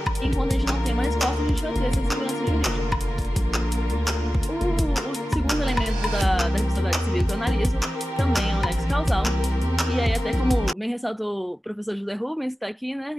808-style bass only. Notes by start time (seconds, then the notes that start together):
0.24 A1
0.33 F1
0.50 A#1
1.04 D2
1.75 F1
2.47 D2
2.65 F1
3.36 A#1
3.90 D2
4.61 F1
5.32 D2
5.50 F1
6.22 C2
6.76 E2
7.47 A#1
8.18 E2
8.36 A#1
9.08 C2
9.61 E2
10.33 A#1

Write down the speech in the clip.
enquanto a gente não tem uma resposta, a gente vai ter essa insegurança jurídica. O, o segundo elemento da, da responsabilidade civil que eu analiso também é o nexo causal. E aí, até como bem ressaltou o professor José Rubens, está aqui, né?